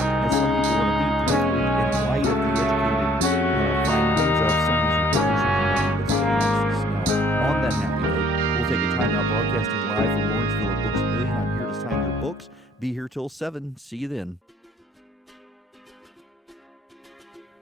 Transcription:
Already playing: G#2 D#3 G#3 C4 D#4 F#4 G#4
0.00 C2 G#3 D#4, tambourine
0.30 C#2 C#3 G#3 C#4 D#4 F4 G#4, tambourine
0.38 F4
0.64 tambourine
1.26 F1 F3 G#3 B3 C#4 F4 G#4 C#5, tambourine
1.31 C#4
1.60 B1
1.92 C2, tambourine
2.22 C#2 C#3 F#3 C#4 F#4 A4, tambourine
2.26 A3
2.56 tambourine
3.20 F2 A3 C#4 F#4 G#4, tambourine
3.30 A4
3.53 C#2
3.85 D2 G3 A#3 D#4, tambourine
4.15 D#2 D#3 A#3 D#4 F4 G4 A#4, tambourine
4.24 G4
4.49 tambourine
5.12 G#1 A#2 D#3 F#3 G#3 A#3 C#4 D#4 F#4 A#4, tambourine
5.44 F#1
5.76 G1, tambourine
6.08 G#1 G#2 C#3 F3 G#3 A#3 C#4 E4 F4 G#4, tambourine
6.16 F4
6.41 tambourine
7.06 G#1 G#2 G#3 A#3 C4 D#4 G#4, tambourine
7.13 C4
7.38 C#2
7.71 D2, tambourine
8.02 D#2 D#3 G3 A#3 D#4 G4 A#4
8.38 A#4 F5
8.68 F2
8.99 G#1 G#2 F#3 G#3 A#3 C#4 F#4 G#4 A#4 D#5
9.96 G#1 G#2 G#3 C#4 F4
10.01 C#5
10.63 A#1
10.93 G#1 G#2 D#3 G#3 C4 D#4 C5
11.28 G#5
11.60 D#5
11.90 C#2 F3 G#3 C#4 F4 G#4 C#5

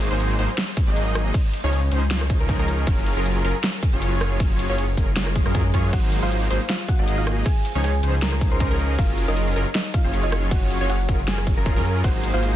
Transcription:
0.01 closed hi-hat
0.11 G#1 F#3 A#3 D#4 G#4 C5
0.20 closed hi-hat
0.39 G#1 F#3 A#3 D#4 G#4 C5, closed hi-hat
0.58 snare, closed hi-hat, crash
0.77 kick, closed hi-hat
0.87 G#1 F#3 A#3 D#4 G#4 D#5
0.96 closed hi-hat
1.15 cross-stick, closed hi-hat
1.34 kick, closed hi-hat, crash
1.53 closed hi-hat
1.64 C#2 F3 C#4 D#4 G#4 C#5
1.73 closed hi-hat
1.92 C#2 F3 C#4 D#4 G#4 C5, closed hi-hat
2.11 snare, closed hi-hat, crash
2.21 cross-stick
2.30 kick, closed hi-hat
2.40 C#2 F3 C#4 D#4 G#4 A#4
2.49 kick, closed hi-hat
2.59 C#2 F3 C#4 D#4 G#4 A#4
2.68 closed hi-hat
2.87 F#1 C#4 F4 G#4 A#4, kick, closed hi-hat, crash
3.06 closed hi-hat
3.17 F#1 F#3 C#4 F4 G#4 A#4
3.25 closed hi-hat
3.44 F#1 F#3 C#4 F4 G#4 A#4, closed hi-hat
3.64 snare, closed hi-hat, crash
3.83 kick, closed hi-hat
3.93 F#1 F#3 C#4 F4 G#4 C#5
4.02 closed hi-hat
4.21 cross-stick, closed hi-hat
4.40 kick, closed hi-hat, crash
4.59 closed hi-hat
4.69 F#1 F#3 C#4 F4 G#4 C#5
4.78 closed hi-hat
4.97 F#1 F#3 C#4 F4 G#4 A#4, kick, closed hi-hat
5.17 snare, closed hi-hat, crash, swell
5.27 cross-stick
5.36 kick, closed hi-hat
5.46 F#2 F#3 C#4 F4 G#4 A#4, cross-stick
5.55 kick, closed hi-hat
5.74 F#2 F#3 C#4 F4 G#4 C#5, kick, closed hi-hat
5.93 G#1 F#4 C5 F#5, kick, closed hi-hat, crash
6.12 closed hi-hat
6.22 G#1 F#3 A#3 D#4 F4 G#4 C5 F5
6.31 closed hi-hat
6.50 G#1 F#3 A#3 D#4 G#4 C5, closed hi-hat
6.69 F4 F5, snare, closed hi-hat, crash
6.88 F#4 F#5, kick, closed hi-hat
6.99 G#1 F#3 A#3 D#4 G#4 D#5
7.08 closed hi-hat
7.18 F4 F5
7.27 cross-stick, closed hi-hat
7.46 G#4 G#5, kick, closed hi-hat, crash
7.65 closed hi-hat
7.75 C#2 F3 C#4 D#4 G#4 C#5
7.84 G#4 G#5, closed hi-hat
8.03 C#2 F3 C#4 D#4 G#4 C5, closed hi-hat
8.22 A#4 A#5, snare, closed hi-hat, crash
8.32 cross-stick
8.41 kick, closed hi-hat
8.51 C#2 F3 C#4 D#4 G#4 A#4 C5 C6
8.60 kick, closed hi-hat
8.71 C#2 F3 C#4 D#4 G#4 A#4
8.79 closed hi-hat
8.98 F#1 F#3 C#4 F4 G#4 A#4 F5, kick, closed hi-hat, crash
9.18 closed hi-hat
9.28 F#1 F#3 C#4 D#4 F4 G#4 A#4 D#5
9.37 closed hi-hat
9.56 F#1 F#3 C#4 F4 G#4 A#4, closed hi-hat
9.75 D#4 D#5, snare, closed hi-hat, crash
9.94 F4 F5, kick, closed hi-hat
10.04 F#1 F#3 C#4 F4 G#4 C#5
10.13 closed hi-hat
10.23 D#4 D#5
10.32 cross-stick, closed hi-hat
10.51 F#4 F#5, kick, closed hi-hat, crash
10.71 closed hi-hat
10.81 F#1 F#3 C#4 F4 G#4 C#5
10.90 F#4 F#5, closed hi-hat
11.09 F#1 F#3 C#4 F4 G#4 A#4, kick, closed hi-hat
11.28 G#4 G#5, snare, closed hi-hat, crash
11.38 cross-stick
11.47 kick, closed hi-hat
11.57 F#1 F#3 C#4 F4 G#4 A#4 A#5
11.66 kick, closed hi-hat
11.76 F#2 F#3 C#4 F4 G#4 A#4
11.85 closed hi-hat
12.04 G#1 F#3 A#3 D#4 F#4 G#4 C5 F#5, kick, closed hi-hat, crash
12.24 closed hi-hat
12.34 G#1 F#3 A#3 D#4 F4 G#4 C5 F5
12.43 closed hi-hat

